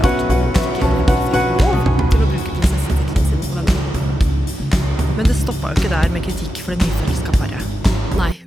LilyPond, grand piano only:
<<
  \new Staff \with { instrumentName = "Grand piano" } { \time 4/4 \key b \mixolydian \tempo 4 = 115 << { <e'' a''>16 r2 r8. <fis'' b''>16 <a'' dis'''>16 <gis'' cis'''>16 <fis'' b''>16~ | <fis'' b''>16 r2. r8. | r1 | r1 | } \\ { <cis' fis' b' fis''>8 <cis' fis' b' fis''>8 <cis' fis' b' e''>8 <cis' fis' b' a''>8 <cis' fis' b' fis''>8 <cis' fis' b' fis''>8 r4 | r1 | r1 | r1 | } >> }
  \new Staff \with { instrumentName = "Grand piano" } { \clef bass \time 4/4 \key b \mixolydian b,4. r2 r8 | r1 | r1 | r1 | }
>>